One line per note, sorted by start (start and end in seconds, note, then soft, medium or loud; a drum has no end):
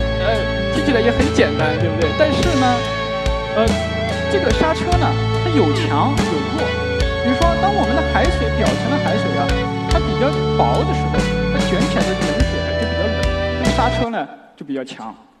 0.00 1.14 A1 medium
0.00 0.35 A2 medium
0.00 0.35 E3 medium
0.00 0.35 G3 medium
0.00 0.34 A3 medium
0.00 0.60 A3 medium
0.00 0.33 C#4 medium
0.00 0.32 A4 medium
0.00 0.35 A4 medium
0.00 2.40 A4 medium
0.00 1.99 C#5 medium
0.00 2.41 E5 medium
0.00 2.41 G5 medium
0.00 2.40 C#6 medium
0.15 0.77 C#4 medium
0.33 0.74 G3 soft
0.33 0.76 A3 soft
0.33 0.76 C#4 soft
0.33 0.76 A4 soft
0.33 closed hi-hat soft
0.57 1.80 G3 medium
0.75 1.18 G3 medium
0.75 1.17 A3 medium
0.75 1.17 C#4 medium
0.75 1.16 A4 medium
0.75 closed hi-hat medium
0.99 2.23 A3 medium
1.17 2.39 E2 medium
1.17 1.61 A2 medium
1.17 1.60 E3 medium
1.17 1.57 G3 medium
1.17 1.58 A3 medium
1.17 1.59 C#4 medium
1.17 1.59 A4 medium
1.17 1.58 A4 medium
1.17 snare medium
1.40 2.01 C#4 medium
1.58 2.01 G3 medium
1.58 2.01 A3 medium
1.58 2.01 C#4 medium
1.58 1.99 A4 medium
1.58 high tom medium
1.63 1.74 B4 medium
1.80 2.87 G3 medium
1.80 mid tom medium
2.00 2.42 G3 soft
2.00 2.43 A3 soft
2.00 2.43 C#4 soft
2.00 2.43 A4 medium
2.00 3.65 C#5 medium
2.00 mid tom medium
2.24 2.84 A3 medium
2.42 3.64 A1 medium
2.42 2.84 A2 medium
2.42 2.85 E3 medium
2.42 2.83 G3 medium
2.42 2.84 A3 medium
2.42 2.85 C#4 medium
2.42 7.38 A4 medium
2.42 2.86 A4 medium
2.42 7.38 E5 medium
2.42 4.90 G5 medium
2.42 12.37 C#6 medium
2.42 kick loud
2.42 crash medium
2.84 3.05 G3 medium
2.84 3.06 A3 medium
2.84 3.06 C#4 medium
2.84 3.04 A4 medium
2.84 ride soft
3.05 3.49 G3 soft
3.05 3.48 A3 medium
3.05 3.47 C#4 medium
3.05 3.45 A4 medium
3.26 4.51 A4 medium
3.26 kick medium
3.26 ride soft
3.47 3.67 G3 soft
3.47 3.67 A3 soft
3.47 3.68 C#4 soft
3.47 3.68 A4 medium
3.66 4.88 E2 medium
3.66 4.09 A2 medium
3.66 4.09 E3 medium
3.66 4.08 G3 medium
3.66 4.09 A3 medium
3.66 4.10 C#4 medium
3.66 4.10 A4 medium
3.66 snare loud
3.66 ride medium
3.71 4.11 E5 loud
4.09 4.30 G3 medium
4.09 4.30 A3 medium
4.09 4.29 C#4 medium
4.09 4.28 A4 medium
4.09 4.49 C#5 loud
4.09 snare soft
4.09 ride soft
4.29 4.73 G3 soft
4.29 4.72 A3 soft
4.29 4.71 C#4 medium
4.29 4.70 A4 medium
4.50 5.74 A4 medium
4.50 4.64 B4 medium
4.50 kick loud
4.50 ride soft
4.71 4.91 G3 soft
4.71 4.91 A3 soft
4.71 4.92 C#4 medium
4.71 4.92 A4 medium
4.91 6.13 A1 loud
4.91 5.33 A2 medium
4.91 5.34 E3 medium
4.91 5.32 G3 medium
4.91 5.33 A3 medium
4.91 5.34 C#4 medium
4.91 5.35 A4 loud
4.91 5.83 A4 medium
4.91 12.37 F#5 medium
4.91 kick loud
4.91 ride medium
5.33 5.55 G3 medium
5.33 5.55 A3 medium
5.33 5.54 C#4 medium
5.33 5.52 A4 medium
5.33 ride soft
5.53 5.97 G3 soft
5.53 5.96 A3 soft
5.53 5.95 C#4 medium
5.53 5.93 A4 medium
5.74 6.99 A4 medium
5.74 ride soft
5.95 6.17 G3 soft
5.95 6.17 A3 medium
5.95 6.17 C#4 medium
5.95 6.17 A4 medium
6.17 7.38 E2 medium
6.17 6.59 A2 medium
6.17 6.59 E3 medium
6.17 6.57 G3 medium
6.17 6.59 A3 medium
6.17 6.60 C#4 medium
6.17 6.57 A4 medium
6.17 6.60 A4 medium
6.17 snare loud
6.17 ride medium
6.58 6.80 G3 medium
6.58 6.80 A3 medium
6.58 6.80 C#4 medium
6.58 6.78 A4 medium
6.58 7.02 B4 medium
6.58 ride soft
6.79 7.23 G3 medium
6.79 7.22 A3 medium
6.79 7.21 C#4 medium
6.79 7.20 A4 medium
6.99 8.25 A4 medium
6.99 8.61 C#5 loud
6.99 kick medium
6.99 ride soft
7.21 7.42 G3 soft
7.21 7.42 A3 medium
7.21 7.42 C#4 medium
7.21 7.42 A4 medium
7.41 8.63 D2 loud
7.41 7.83 D3 medium
7.41 7.81 F#3 medium
7.41 7.83 A3 medium
7.41 7.84 C#4 medium
7.41 7.85 F#4 medium
7.41 12.37 A4 medium
7.41 kick loud
7.41 ride medium
7.83 8.04 F#3 medium
7.83 8.05 A3 medium
7.83 8.04 C#4 medium
7.83 8.02 F#4 medium
7.83 ride soft
8.03 8.47 A3 medium
8.03 8.46 C#4 medium
8.03 8.44 F#4 medium
8.25 9.48 F#4 medium
8.25 kick medium
8.25 ride soft
8.45 8.66 A3 soft
8.45 8.67 C#4 medium
8.45 8.67 F#4 medium
8.61 8.66 E5 medium
8.66 9.88 A1 loud
8.66 9.08 D3 medium
8.66 9.06 F#3 medium
8.66 9.08 A3 medium
8.66 9.09 F#4 medium
8.66 9.06 D5 loud
8.66 snare loud
8.66 ride medium
9.07 9.29 F#3 medium
9.07 9.30 A3 medium
9.07 9.30 C#4 medium
9.07 9.51 C#5 medium
9.07 ride soft
9.11 9.27 F#4 medium
9.29 9.72 A3 soft
9.29 9.70 C#4 medium
9.29 9.69 F#4 medium
9.49 10.72 F#4 medium
9.49 9.60 B4 medium
9.49 kick loud
9.49 ride soft
9.70 9.91 A3 soft
9.70 9.92 C#4 medium
9.70 9.91 F#4 medium
9.89 11.12 D2 loud
9.89 10.33 D3 medium
9.89 10.31 F#3 medium
9.89 10.32 A3 medium
9.89 10.33 C#4 medium
9.89 10.34 F#4 medium
9.89 10.80 A4 medium
9.89 kick loud
9.89 ride medium
10.32 10.53 F#3 medium
10.32 10.54 A3 medium
10.32 10.54 C#4 medium
10.32 10.52 F#4 medium
10.32 ride soft
10.53 10.97 A3 soft
10.53 10.96 C#4 soft
10.53 10.94 F#4 medium
10.73 11.97 F#4 medium
10.73 ride soft
10.95 11.15 A3 soft
10.95 11.16 C#4 soft
10.95 11.16 F#4 medium
11.15 12.37 A1 medium
11.15 11.58 D3 medium
11.15 11.55 F#3 medium
11.15 11.56 A3 medium
11.15 11.57 C#4 medium
11.15 11.59 F#4 medium
11.15 11.59 B4 medium
11.15 snare medium
11.56 11.78 F#3 medium
11.56 11.79 A3 medium
11.56 11.78 C#4 medium
11.56 11.76 F#4 medium
11.56 11.96 C#5 medium
11.56 snare medium
11.77 12.21 A3 soft
11.77 12.19 C#4 medium
11.77 12.18 F#4 medium
11.77 snare medium
11.98 12.49 F#4 medium
11.98 13.61 D5 loud
11.98 snare loud
12.19 12.40 A3 soft
12.19 12.41 C#4 soft
12.19 12.40 F#4 medium
12.19 snare medium
12.39 13.61 E2 loud
12.39 12.79 E3 medium
12.39 12.81 B3 medium
12.39 12.82 D4 medium
12.39 12.83 G4 medium
12.39 14.05 B4 medium
12.39 14.05 E5 medium
12.39 14.05 G5 medium
12.39 kick loud
12.39 splash medium
12.80 13.03 E3 medium
12.80 13.03 B3 medium
12.80 13.03 D4 medium
12.80 13.00 G4 medium
12.80 ride soft
13.02 13.46 B3 soft
13.02 13.45 D4 medium
13.02 13.42 G4 medium
13.23 14.05 G4 medium
13.23 kick medium
13.23 ride soft
13.44 13.64 B3 soft
13.44 13.65 D4 soft
13.44 13.65 G4 medium
13.64 14.05 B1 loud
13.64 14.05 E3 medium
13.64 14.05 B3 medium
13.64 14.05 D4 medium
13.64 14.05 G4 medium
13.64 14.03 E5 loud
13.64 snare loud
13.64 ride medium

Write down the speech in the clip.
呃，听起来也很简单，对不对？但是呢，呃，这个刹车呢，它有强有弱。比如说，当我们的海水表层的海水啊，它比较薄的时候，它卷起来这个冷水呢就比较冷，这个刹车呢就比较强。